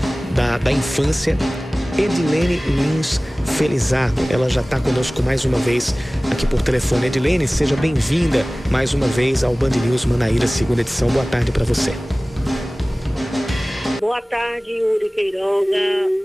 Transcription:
0.01 0.33 B1 medium
0.01 snare loud
0.01 crash medium
0.36 0.51 B1 medium
0.36 kick loud
0.36 crash medium
0.52 0.68 B1 medium
0.61 kick medium
0.70 1.02 B1 loud
0.70 snare loud
0.70 crash medium
1.04 1.36 B1 loud
1.04 kick loud
1.04 crash medium
1.30 kick medium
1.38 1.71 B1 medium
1.38 snare loud
1.38 crash medium
1.73 1.88 B1 medium
1.73 kick loud
1.73 snare medium
1.89 2.06 B1 medium
1.89 snare medium
2.06 2.23 B1 medium
2.06 snare loud
2.24 2.42 B1 medium
2.24 snare medium
2.41 2.55 B1 loud
2.41 kick loud
2.41 crash loud
2.58 2.71 B1 medium
2.68 kick medium
2.76 2.89 B1 medium
2.76 snare loud
2.76 open hi-hat medium
2.93 3.06 B1 medium
3.11 3.24 B1 medium
3.11 kick loud
3.11 open hi-hat medium
3.27 3.40 B1 medium
3.38 kick medium
3.44 3.70 D#2 medium
3.44 snare loud
3.44 open hi-hat medium
3.81 3.93 B1 loud
3.81 kick loud
3.81 open hi-hat medium
3.98 4.11 B1 medium
4.07 kick medium
4.15 4.27 B1 medium
4.15 snare loud
4.15 open hi-hat medium
4.31 4.44 B1 medium
4.50 4.62 B1 medium
4.50 kick loud
4.50 open hi-hat medium
4.67 4.79 B1 medium
4.76 kick medium
4.84 5.09 D#2 medium
4.84 snare loud
4.84 open hi-hat medium
5.18 5.31 B1 medium
5.18 kick loud
5.18 open hi-hat medium
5.35 5.48 B1 medium
5.45 kick medium
5.53 5.66 B1 medium
5.53 snare loud
5.53 open hi-hat medium
5.71 5.83 B1 medium
5.88 6.00 B1 medium
5.88 kick loud
5.88 open hi-hat medium
6.05 6.17 B1 medium
6.14 kick medium
6.23 6.47 D#2 medium
6.23 snare loud
6.23 open hi-hat medium
6.57 6.69 B1 loud
6.57 kick loud
6.57 open hi-hat medium
6.74 6.87 B1 medium
6.83 kick medium
6.91 7.04 B1 medium
6.91 snare loud
6.91 open hi-hat medium
7.10 7.22 B1 medium
7.26 7.39 B1 medium
7.26 kick loud
7.26 open hi-hat medium
7.44 7.56 B1 medium
7.52 kick medium
7.61 7.86 D#2 medium
7.61 snare medium
7.77 floor tom medium
7.96 8.08 A1 medium
7.96 kick loud
7.96 crash loud
8.13 8.25 A1 medium
8.22 kick medium
8.30 8.43 A1 medium
8.30 snare loud
8.30 open hi-hat medium
8.47 8.60 A1 medium
8.65 8.77 A1 medium
8.65 kick loud
8.65 open hi-hat medium
8.82 8.94 A1 medium
8.91 kick medium
9.00 9.24 C#2 medium
9.00 snare loud
9.00 open hi-hat medium
9.35 9.47 A1 medium
9.35 kick loud
9.35 open hi-hat medium
9.52 9.64 A1 medium
9.61 kick medium
9.68 9.81 A1 medium
9.68 snare loud
9.68 open hi-hat medium
9.86 9.98 A1 medium
10.04 10.16 A1 medium
10.04 kick loud
10.04 open hi-hat medium
10.20 10.33 A1 medium
10.30 kick medium
10.38 10.50 C#2 loud
10.38 snare loud
10.38 open hi-hat medium
10.55 10.68 E1 medium
10.55 kick loud
10.71 10.84 E1 loud
10.71 open hi-hat medium
10.88 11.01 E1 medium
10.99 kick medium
11.06 11.19 E1 medium
11.06 snare loud
11.06 open hi-hat medium
11.23 11.36 E1 medium
11.41 11.54 E1 medium
11.41 kick loud
11.41 open hi-hat medium
11.59 11.71 E1 medium
11.68 kick medium
11.76 12.01 G#1 medium
11.76 snare loud
11.76 open hi-hat medium
12.10 12.23 E1 loud
12.10 kick loud
12.10 open hi-hat medium
12.26 12.39 E1 medium
12.36 kick medium
12.43 12.56 E1 medium
12.43 snare loud
12.43 open hi-hat medium
12.61 12.74 E1 medium
12.79 12.92 E1 medium
12.79 kick loud
12.79 open hi-hat medium
12.95 13.08 E1 medium
13.05 kick medium
13.12 13.38 A1 medium
13.12 snare medium
13.33 snare medium
13.48 13.62 B1 loud
13.48 kick loud
13.48 crash loud
13.48 crash medium
13.65 13.78 B1 medium
13.65 crash medium
13.81 13.95 B1 medium
13.81 snare loud
13.81 crash medium

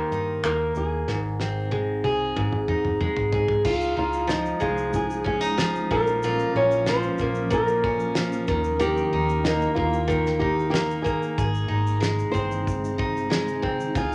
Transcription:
0.00 1.71 D#3 medium
0.00 0.43 A#3 medium
0.00 0.77 G4 medium
0.00 0.45 C5 loud
0.11 0.38 G2 medium
0.11 2.68 D#4 medium
0.11 shaker soft
0.44 0.70 D#2 medium
0.44 1.15 A#3 medium
0.44 0.77 A#4 medium
0.44 finger snap loud
0.44 shaker medium
0.75 1.02 D#2 medium
0.75 2.36 G#4 medium
0.75 shaker medium
1.08 2.00 G#1 medium
1.08 2.35 G#2 medium
1.08 snare medium
1.40 3.72 C4 medium
1.40 snare medium
1.71 3.00 G#3 medium
1.71 high tom medium
2.04 2.31 C2 medium
2.04 3.33 G#4 medium
2.04 high tom medium
2.36 2.50 G#1 medium
2.36 3.72 G#2 medium
2.36 3.30 G4 medium
2.36 kick medium
2.36 mid tom medium
2.53 2.66 G#1 medium
2.53 mid tom medium
2.68 3.96 D#4 medium
2.68 mid tom medium
2.85 2.98 G1 medium
2.85 mid tom medium
3.01 4.27 G#3 medium
3.01 muted fingered electric bass stroke soft
3.01 mid tom medium
3.17 3.30 G#1 medium
3.17 floor tom medium
3.33 3.60 G#2 loud
3.33 3.64 G#4 medium
3.33 floor tom loud
3.48 floor tom medium
3.65 3.92 C#2 loud
3.65 8.44 F3 medium
3.65 5.88 G#3 medium
3.65 8.44 C#4 medium
3.65 5.89 D#4 medium
3.65 6.24 F4 medium
3.65 3.98 F4 medium
3.65 kick loud
3.65 crash medium
3.81 shaker soft
3.97 4.50 C#2 loud
3.97 5.24 D#4 medium
3.97 4.31 F4 medium
4.13 shaker medium
4.27 5.57 F3 medium
4.27 4.63 D#4 medium
4.27 snare medium
4.27 shaker medium
4.45 shaker soft
4.60 5.87 C2 medium
4.60 5.96 G#3 medium
4.60 4.92 F4 medium
4.60 kick medium
4.60 shaker soft
4.78 shaker medium
4.93 5.26 G#4 medium
4.93 kick medium
4.93 shaker medium
5.10 shaker medium
5.24 5.41 C#4 medium
5.24 5.91 G#4 medium
5.24 kick loud
5.41 5.96 D#4 soft
5.41 shaker soft
5.57 6.87 F3 medium
5.57 snare loud
5.57 shaker medium
5.75 shaker medium
5.90 6.43 A#1 loud
5.90 6.23 A#2 medium
5.90 11.33 A#3 medium
5.90 8.45 F4 medium
5.90 6.56 A#4 loud
5.90 kick loud
6.07 shaker medium
6.23 7.49 A#2 medium
6.23 8.55 F4 medium
6.23 shaker medium
6.39 shaker medium
6.55 7.08 A#1 medium
6.55 7.83 C#4 medium
6.55 6.89 C#5 loud
6.71 shaker medium
6.86 8.15 F3 medium
6.86 7.48 C5 loud
6.86 snare loud
6.86 shaker medium
7.03 shaker soft
7.18 8.44 A#1 loud
7.18 9.45 A#3 medium
7.18 kick medium
7.18 shaker medium
7.35 shaker soft
7.50 8.54 A#2 medium
7.50 8.13 A#4 medium
7.50 kick medium
7.50 shaker medium
7.68 shaker medium
7.84 8.55 C#4 medium
7.84 kick loud
8.00 shaker soft
8.15 8.48 F3 medium
8.15 snare loud
8.15 shaker medium
8.32 shaker medium
8.47 9.01 D#2 loud
8.47 8.79 D#3 medium
8.47 13.91 D#3 medium
8.47 11.35 G5 medium
8.47 kick loud
8.47 shaker medium
8.64 shaker medium
8.79 10.07 D#3 medium
8.79 11.37 G4 medium
8.79 9.47 G4 loud
8.79 shaker medium
8.97 shaker soft
9.13 9.65 D#2 loud
9.13 10.40 D#4 medium
9.29 shaker medium
9.44 9.75 A#3 medium
9.44 9.74 D#4 medium
9.44 snare medium
9.44 shaker medium
9.62 shaker soft
9.75 11.02 D#2 medium
9.75 10.70 A#3 medium
9.75 10.42 F4 medium
9.75 kick medium
9.93 shaker soft
10.08 12.00 D#3 medium
10.08 kick medium
10.08 shaker medium
10.26 snare soft
10.26 shaker medium
10.39 11.68 D#4 medium
10.39 10.69 G4 medium
10.39 kick loud
10.59 shaker soft
10.70 11.03 A#3 medium
10.70 10.79 G4 loud
10.70 snare loud
10.70 shaker medium
10.91 shaker medium
11.02 11.43 A#3 medium
11.02 12.29 G#4 medium
11.02 kick loud
11.02 shaker medium
11.22 shaker medium
11.37 11.64 G#1 medium
11.37 13.92 C3 medium
11.37 13.92 G#3 medium
11.37 14.14 D#4 medium
11.37 13.95 G#4 medium
11.37 kick loud
11.37 shaker medium
11.55 shaker soft
11.68 12.23 G#1 loud
11.68 12.98 D#4 medium
11.87 shaker medium
12.00 13.30 G#3 medium
12.00 snare medium
12.00 shaker medium
12.19 shaker soft
12.32 13.59 G1 medium
12.32 13.61 C4 medium
12.32 13.58 C5 loud
12.32 kick medium
12.32 shaker soft
12.51 shaker soft
12.67 kick medium
12.67 shaker medium
12.84 shaker medium
12.98 14.14 D#4 medium
12.98 kick loud
13.17 shaker soft
13.30 14.14 G#3 medium
13.30 snare loud
13.30 shaker medium
13.48 shaker medium
13.62 14.01 C4 medium
13.62 kick medium
13.80 shaker medium
13.95 14.14 C#2 loud
13.95 14.14 F3 medium
13.95 14.14 G#3 medium
13.95 14.14 C#4 medium
13.95 14.14 F4 medium
13.95 14.14 G#4 loud
13.95 kick loud
13.95 shaker medium

